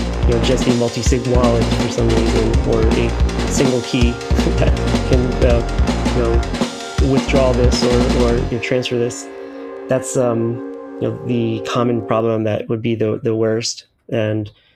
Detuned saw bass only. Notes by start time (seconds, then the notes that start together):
Already playing: A#1
0.14 A#1
0.32 A#1
0.51 F1
1.34 A#1
1.62 A#1
1.99 A#1
2.36 F1
2.83 A#1
3.10 A#1
3.28 A#1
3.47 F1
4.31 A#1
4.58 A#1
4.95 F1
5.32 F1
5.78 A#1
6.06 A#1
6.24 A#1
6.43 F1
7.27 A#1
7.54 A#1
7.91 A#1
8.28 F1